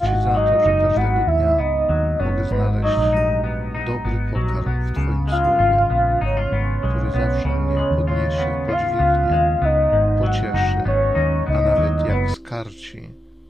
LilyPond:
<<
  \new Staff \with { instrumentName = "Soft synth lead" } { \time 4/4 \key gis \minor \tempo 4 = 97 fis''8 dis''4 fis''8 e''8 dis''4 cis''8 | b'8 dis''4 r2 r8 | r8 eis''4. cis''2 | cis''4 cis''4 eis''4. dis''8~ |
dis''8 fis''4 cis''4 dis''4 b'8 | }
  \new Staff \with { instrumentName = "Clean electric guitar" } { \time 4/4 \key gis \minor gis,8 fis8 dis'8 b4 b8 fis8 b8 | gis,8 fis8 dis'8 b8 dis'8 b8 fis8 b8 | cis8 gis8 eis'8 b8 dis'16 eis'16 b8 gis8 b8 | cis8 gis8 eis'8 b8 eis'8 b8 gis8 b8 |
gis,8 fis8 dis'8 b8 dis'8 b8 fis8 b8 | }
  \new Staff \with { instrumentName = "Fingered electric bass" } { \clef bass \time 4/4 \key gis \minor gis,,4 fis,,8 gis,,8 dis,8 cis,8 dis,8 fis,,8 | gis,,8. ais,,4.~ ais,,16 gis,,8 ais,,8 b,,8 | cis,4 gis,,8 ais,,8 gis,,8 gis,,8 b,,8 b,,8 | cis,8. dis,4.~ dis,16 cis,8 dis,8 cis,8 |
gis,,4 fis,,8 gis,,8 dis,8 cis,8 dis,8 fis,,8 | }
>>